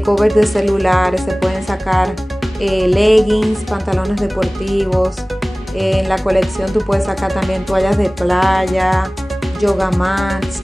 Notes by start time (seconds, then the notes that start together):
0.05 C#2 G#4, closed hi-hat
0.17 C#2 C#4, closed hi-hat
0.30 C#2 C#5, closed hi-hat
0.42 C#2 C#4, kick, snare, closed hi-hat
0.55 C#2 G#4, closed hi-hat
0.67 C#2 C#4, closed hi-hat
0.80 C#2 C#5, closed hi-hat
0.92 C#2 C#4, kick, closed hi-hat
1.05 C#2 G#4, closed hi-hat
1.17 C#2 C#4, closed hi-hat
1.30 C#2 C#5, closed hi-hat
1.42 C#2 C#4, kick, snare, closed hi-hat
1.55 C#2 G#4, closed hi-hat
1.67 C#2 C#4, closed hi-hat
1.80 G#1 C#5, closed hi-hat
1.92 C#2 C#4, kick, closed hi-hat
2.05 C#2 G#4, closed hi-hat
2.17 C#2 C#4, closed hi-hat
2.30 C#2 C#5, closed hi-hat
2.42 G#1 C#4, kick, snare, closed hi-hat
2.55 G#1 G#4, closed hi-hat
2.67 G#1 C#4, closed hi-hat
2.80 G#1 C#5, closed hi-hat
2.92 G#1 B3, kick, closed hi-hat
3.05 G#1 G#4, closed hi-hat
3.17 G#1 B3, closed hi-hat
3.30 G#1 B4, closed hi-hat
3.42 D#2 B3, kick, snare, closed hi-hat
3.55 D#2 G#4, closed hi-hat
3.67 D#2 B3, closed hi-hat
3.80 D#2 B4, closed hi-hat
3.92 G#1 B3, kick, closed hi-hat
4.05 G#1 G#4, closed hi-hat
4.17 G#1 B3, closed hi-hat
4.30 G#1 B4, closed hi-hat
4.42 G#1 B3, kick, snare, closed hi-hat
4.55 G#1 G#4, closed hi-hat
4.67 G#1 B3, closed hi-hat
4.80 G#1 B4, closed hi-hat
4.92 G#1 B3, kick, closed hi-hat
5.05 G#1 G#4, closed hi-hat
5.17 G#1 B3, closed hi-hat
5.30 G#1 B4, closed hi-hat
5.42 G#1 B3, kick, snare, closed hi-hat
5.55 G#1 G#4, closed hi-hat
5.67 G#1 B3, closed hi-hat
5.80 G#2 B4, closed hi-hat
5.92 G#1 B3, kick, closed hi-hat
6.05 G#1 G#4, closed hi-hat
6.17 G#1 B3, closed hi-hat
6.30 G#1 G#5, closed hi-hat
6.42 G#1 A#5, kick, snare, closed hi-hat
6.55 G#1 G#4, closed hi-hat
6.67 G#1 B4, closed hi-hat
6.80 G#1 B4, closed hi-hat
6.92 C#2 C#4, kick, closed hi-hat, cabasa
7.05 C#2 G#4, closed hi-hat
7.17 C#2 C#4, closed hi-hat, cabasa
7.30 C#2 C#5, closed hi-hat, cabasa
7.42 G#1 C#4, kick, snare, closed hi-hat, cabasa
7.55 G#1 G#4, closed hi-hat
7.67 G#1 C#4, closed hi-hat, cabasa
7.80 G#1 G#4, closed hi-hat, cabasa
7.92 C#2 C#4, kick, closed hi-hat, cabasa
8.05 C#2 G#4, closed hi-hat
8.17 C#2 C#4, closed hi-hat, cabasa
8.30 C#2 C#5, closed hi-hat, cabasa
8.42 C#2 C#4, kick, snare, closed hi-hat, cabasa
8.55 C#2 G#4, closed hi-hat
8.67 C#2 C#4, closed hi-hat, cabasa
8.80 C#2 C#5, closed hi-hat, cabasa
8.92 C#2 C#4, kick, closed hi-hat, cabasa
9.05 C#2 G#4, closed hi-hat
9.17 C#2 C#4, closed hi-hat, cabasa
9.30 C#2 C#5, closed hi-hat, cabasa
9.42 C#2 C#4, kick, snare, closed hi-hat, cabasa
9.55 C#2 G#4, closed hi-hat
9.67 C#2 C#4, closed hi-hat, cabasa
9.80 G#1 G#4, closed hi-hat, cabasa
9.92 C#2 C#4, kick, closed hi-hat, cabasa
10.05 C#2 G#4, closed hi-hat
10.17 C#2 C#4, closed hi-hat, cabasa
10.30 C#2 C#5, closed hi-hat, cabasa
10.42 G#1 C#4, kick, snare, closed hi-hat, cabasa
10.55 G#1 G#4, closed hi-hat